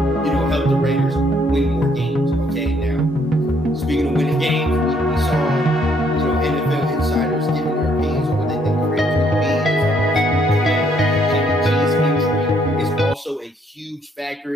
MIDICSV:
0, 0, Header, 1, 4, 480
1, 0, Start_track
1, 0, Tempo, 666667
1, 233, Time_signature, 4, 2, 24, 8
1, 9459, End_track
2, 0, Start_track
2, 0, Title_t, "Lead electric guitar"
2, 0, Program_c, 0, 29
2, 6471, Note_on_c, 0, 75, 86
2, 6951, Note_off_c, 0, 75, 0
2, 6953, Note_on_c, 0, 76, 99
2, 7313, Note_on_c, 0, 78, 96
2, 7324, Note_off_c, 0, 76, 0
2, 7648, Note_off_c, 0, 78, 0
2, 7675, Note_on_c, 0, 76, 92
2, 7898, Note_off_c, 0, 76, 0
2, 7914, Note_on_c, 0, 75, 93
2, 8396, Note_on_c, 0, 71, 70
2, 8408, Note_off_c, 0, 75, 0
2, 9086, Note_off_c, 0, 71, 0
2, 9356, Note_on_c, 0, 71, 89
2, 9459, Note_off_c, 0, 71, 0
2, 9459, End_track
3, 0, Start_track
3, 0, Title_t, "Analog synth pad"
3, 0, Program_c, 1, 89
3, 0, Note_on_c, 1, 52, 76
3, 0, Note_on_c, 1, 61, 71
3, 0, Note_on_c, 1, 68, 81
3, 2123, Note_off_c, 1, 52, 0
3, 2123, Note_off_c, 1, 61, 0
3, 2123, Note_off_c, 1, 68, 0
3, 2153, Note_on_c, 1, 51, 77
3, 2153, Note_on_c, 1, 58, 70
3, 2156, Note_on_c, 1, 66, 82
3, 5965, Note_off_c, 1, 58, 0
3, 5966, Note_off_c, 1, 66, 0
3, 5988, Note_on_c, 1, 59, 70
3, 5989, Note_on_c, 1, 68, 82
3, 9459, Note_off_c, 1, 51, 0
3, 9459, Note_off_c, 1, 59, 0
3, 9459, Note_off_c, 1, 68, 0
3, 9459, End_track
4, 0, Start_track
4, 0, Title_t, "Synth arpeggio sound"
4, 0, Program_c, 2, 84
4, 0, Note_on_c, 2, 37, 74
4, 76, Note_off_c, 2, 37, 0
4, 112, Note_on_c, 2, 56, 70
4, 168, Note_off_c, 2, 56, 0
4, 232, Note_on_c, 2, 37, 80
4, 316, Note_off_c, 2, 37, 0
4, 353, Note_on_c, 2, 37, 70
4, 409, Note_off_c, 2, 37, 0
4, 471, Note_on_c, 2, 49, 95
4, 528, Note_off_c, 2, 49, 0
4, 592, Note_on_c, 2, 47, 71
4, 648, Note_off_c, 2, 47, 0
4, 711, Note_on_c, 2, 49, 96
4, 768, Note_off_c, 2, 49, 0
4, 830, Note_on_c, 2, 37, 72
4, 915, Note_off_c, 2, 37, 0
4, 950, Note_on_c, 2, 56, 75
4, 1007, Note_off_c, 2, 56, 0
4, 1069, Note_on_c, 2, 37, 72
4, 1155, Note_off_c, 2, 37, 0
4, 1190, Note_on_c, 2, 37, 78
4, 1247, Note_off_c, 2, 37, 0
4, 1310, Note_on_c, 2, 49, 96
4, 1367, Note_off_c, 2, 49, 0
4, 1430, Note_on_c, 2, 47, 70
4, 1487, Note_off_c, 2, 47, 0
4, 1550, Note_on_c, 2, 49, 96
4, 1607, Note_off_c, 2, 49, 0
4, 1671, Note_on_c, 2, 37, 77
4, 1755, Note_off_c, 2, 37, 0
4, 1792, Note_on_c, 2, 56, 72
4, 1848, Note_off_c, 2, 56, 0
4, 1911, Note_on_c, 2, 37, 74
4, 1995, Note_off_c, 2, 37, 0
4, 2030, Note_on_c, 2, 37, 71
4, 2087, Note_off_c, 2, 37, 0
4, 2151, Note_on_c, 2, 51, 98
4, 2207, Note_off_c, 2, 51, 0
4, 2270, Note_on_c, 2, 49, 72
4, 2327, Note_off_c, 2, 49, 0
4, 2389, Note_on_c, 2, 51, 97
4, 2447, Note_off_c, 2, 51, 0
4, 2509, Note_on_c, 2, 39, 73
4, 2594, Note_off_c, 2, 39, 0
4, 2630, Note_on_c, 2, 58, 80
4, 2687, Note_off_c, 2, 58, 0
4, 2749, Note_on_c, 2, 39, 71
4, 2834, Note_off_c, 2, 39, 0
4, 2869, Note_on_c, 2, 39, 74
4, 2927, Note_off_c, 2, 39, 0
4, 2991, Note_on_c, 2, 51, 96
4, 3047, Note_off_c, 2, 51, 0
4, 3111, Note_on_c, 2, 49, 79
4, 3168, Note_off_c, 2, 49, 0
4, 3232, Note_on_c, 2, 51, 97
4, 3288, Note_off_c, 2, 51, 0
4, 3353, Note_on_c, 2, 39, 70
4, 3436, Note_off_c, 2, 39, 0
4, 3473, Note_on_c, 2, 58, 72
4, 3529, Note_off_c, 2, 58, 0
4, 3594, Note_on_c, 2, 39, 80
4, 3677, Note_off_c, 2, 39, 0
4, 3714, Note_on_c, 2, 39, 72
4, 3769, Note_off_c, 2, 39, 0
4, 3834, Note_on_c, 2, 51, 98
4, 3889, Note_off_c, 2, 51, 0
4, 3953, Note_on_c, 2, 49, 71
4, 4009, Note_off_c, 2, 49, 0
4, 4073, Note_on_c, 2, 51, 96
4, 4128, Note_off_c, 2, 51, 0
4, 4193, Note_on_c, 2, 39, 69
4, 4276, Note_off_c, 2, 39, 0
4, 4314, Note_on_c, 2, 58, 75
4, 4369, Note_off_c, 2, 58, 0
4, 4434, Note_on_c, 2, 39, 74
4, 4517, Note_off_c, 2, 39, 0
4, 4552, Note_on_c, 2, 39, 80
4, 4608, Note_off_c, 2, 39, 0
4, 4672, Note_on_c, 2, 51, 95
4, 4728, Note_off_c, 2, 51, 0
4, 4793, Note_on_c, 2, 49, 75
4, 4848, Note_off_c, 2, 49, 0
4, 4913, Note_on_c, 2, 51, 93
4, 4968, Note_off_c, 2, 51, 0
4, 5033, Note_on_c, 2, 39, 79
4, 5116, Note_off_c, 2, 39, 0
4, 5152, Note_on_c, 2, 58, 73
4, 5208, Note_off_c, 2, 58, 0
4, 5272, Note_on_c, 2, 51, 73
4, 5328, Note_off_c, 2, 51, 0
4, 5391, Note_on_c, 2, 51, 96
4, 5426, Note_off_c, 2, 51, 0
4, 5512, Note_on_c, 2, 51, 76
4, 5596, Note_off_c, 2, 51, 0
4, 5631, Note_on_c, 2, 39, 72
4, 5687, Note_off_c, 2, 39, 0
4, 5750, Note_on_c, 2, 39, 73
4, 5835, Note_off_c, 2, 39, 0
4, 5870, Note_on_c, 2, 49, 72
4, 5955, Note_off_c, 2, 49, 0
4, 5991, Note_on_c, 2, 44, 79
4, 6075, Note_off_c, 2, 44, 0
4, 6113, Note_on_c, 2, 51, 72
4, 6169, Note_off_c, 2, 51, 0
4, 6232, Note_on_c, 2, 44, 73
4, 6316, Note_off_c, 2, 44, 0
4, 6352, Note_on_c, 2, 44, 70
4, 6408, Note_off_c, 2, 44, 0
4, 6473, Note_on_c, 2, 44, 99
4, 6528, Note_off_c, 2, 44, 0
4, 6592, Note_on_c, 2, 42, 74
4, 6648, Note_off_c, 2, 42, 0
4, 6711, Note_on_c, 2, 44, 97
4, 6767, Note_off_c, 2, 44, 0
4, 6831, Note_on_c, 2, 44, 72
4, 6915, Note_off_c, 2, 44, 0
4, 6950, Note_on_c, 2, 51, 78
4, 7007, Note_off_c, 2, 51, 0
4, 7071, Note_on_c, 2, 44, 76
4, 7155, Note_off_c, 2, 44, 0
4, 7191, Note_on_c, 2, 44, 73
4, 7248, Note_off_c, 2, 44, 0
4, 7312, Note_on_c, 2, 44, 96
4, 7368, Note_off_c, 2, 44, 0
4, 7432, Note_on_c, 2, 42, 79
4, 7488, Note_off_c, 2, 42, 0
4, 7554, Note_on_c, 2, 44, 96
4, 7609, Note_off_c, 2, 44, 0
4, 7674, Note_on_c, 2, 44, 75
4, 7757, Note_off_c, 2, 44, 0
4, 7793, Note_on_c, 2, 51, 72
4, 7849, Note_off_c, 2, 51, 0
4, 7913, Note_on_c, 2, 44, 80
4, 7996, Note_off_c, 2, 44, 0
4, 8034, Note_on_c, 2, 44, 72
4, 8089, Note_off_c, 2, 44, 0
4, 8153, Note_on_c, 2, 44, 98
4, 8209, Note_off_c, 2, 44, 0
4, 8272, Note_on_c, 2, 42, 72
4, 8328, Note_off_c, 2, 42, 0
4, 8391, Note_on_c, 2, 44, 96
4, 8447, Note_off_c, 2, 44, 0
4, 8513, Note_on_c, 2, 44, 72
4, 8596, Note_off_c, 2, 44, 0
4, 8632, Note_on_c, 2, 51, 72
4, 8688, Note_off_c, 2, 51, 0
4, 8753, Note_on_c, 2, 44, 75
4, 8836, Note_off_c, 2, 44, 0
4, 8873, Note_on_c, 2, 44, 81
4, 8929, Note_off_c, 2, 44, 0
4, 8992, Note_on_c, 2, 44, 99
4, 9048, Note_off_c, 2, 44, 0
4, 9112, Note_on_c, 2, 42, 74
4, 9168, Note_off_c, 2, 42, 0
4, 9231, Note_on_c, 2, 44, 96
4, 9288, Note_off_c, 2, 44, 0
4, 9353, Note_on_c, 2, 44, 78
4, 9436, Note_off_c, 2, 44, 0
4, 9459, End_track
0, 0, End_of_file